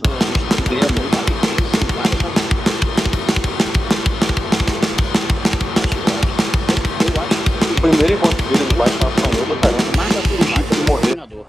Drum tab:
CC |x---x---x---x---|x---x---x---x---|x---x---x---x---|x---x---x-------|
HH |----------------|----------------|----------------|----------------|
SD |--o---o---o---o-|--o---o---o---o-|--o---o---o---o-|--o---o---o-o-o-|
BD |o---o--oo--oo---|o---o--oo--oo---|o---o--oo--oo---|o---o--oo--oo---|

CC |x---x---x---x---|x---x---x---x---|x---x---x---x---|x---x-----------|
HH |----------------|----------------|----------------|----------------|
SD |--o---o---o---o-|--o---o---o---o-|--o---o---o---o-|--o---o-o---o-o-|
BD |o---o--oo--oo---|o---o--oo--oo---|o---o--oo--oo---|o---o--oo---o---|

CC |x---------------|
HH |----o---o---o---|
SD |--o---o---o---o-|
BD |o---o---o---o---|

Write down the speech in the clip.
Do, do Exterminador por várias vezes em várias HQs. Eu acho que eu, eu acho que. O primeiro encontro deles, o Batman vi, apanhou é pra caramba. Que mais bateu no Batman morrer.